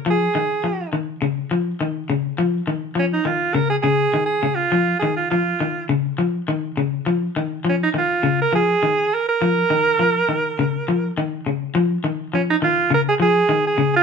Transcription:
X:1
M:4/4
L:1/16
Q:1/4=102
K:Bbm
V:1 name="Alto saxophone"
A6 z8 z2 | z4 D E F2 B A A3 A2 F- | F2 A F F4 z8 | z4 D E F3 B A4 B B- |
B12 z4 | z4 D E F2 B A A3 A2 F |]
V:2 name="Clean electric guitar" clef=bass
F,2 E,2 F,2 E,2 D,2 F,2 E,2 D,2 | F,2 E,2 F,2 E,2 D,2 D,2 E,2 D,2 | F,2 E,2 F,2 E,2 D,2 F,2 E,2 D,2 | F,2 E,2 F,2 E,2 D,2 F,2 E,2 z2 |
F,2 E,2 F,2 E,2 D,2 F,2 E,2 D,2 | F,2 E,2 F,2 E,2 D,2 F,2 E,2 D,2 |]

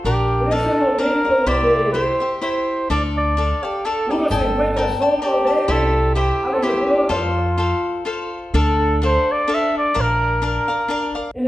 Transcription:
X:1
M:3/4
L:1/16
Q:"Swing" 1/4=127
K:F
V:1 name="Cavaquinho"
[DBdf]4 [Ddf]4 [DBdf]2 [Bdf]2 | [EGce]4 [EGce]2 [Gce]2 [EGce]4 | [DAdf]4 [DAdf]2 [Adf]2 [DAdf]2 [Adf]2 | [dga]4 [Bdga]2 [dga]2 [Bdga]2 [dga]2 |
[EGce]4 [EGce]4 [EGce]4 | [FAcf]4 [FAcf]4 [FAcf]4 | [K:Dm] [DAdf]4 [DAdf]4 [DAdf]4 | [DBdf]4 [DBdf]2 [Bdf]2 [DBdf]2 [Bdf]2 |]
V:2 name="Trumpet"
G4 A4 B4 | d4 c4 c4 | d2 d4 G2 A2 G2 | A6 z2 G4 |
A4 G3 A G4 | F8 z4 | [K:Dm] A4 c2 d2 e2 d2 | B4 B6 z2 |]
V:3 name="Upright bass" clef=bass
B,,,8 z4 | C,,8 z4 | D,,8 z4 | G,,,8 z4 |
C,,8 z4 | F,,8 z4 | [K:Dm] D,,8 z4 | B,,,8 z4 |]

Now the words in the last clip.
en ese momento donde uno se encuentra solo, débil, a lo mejor en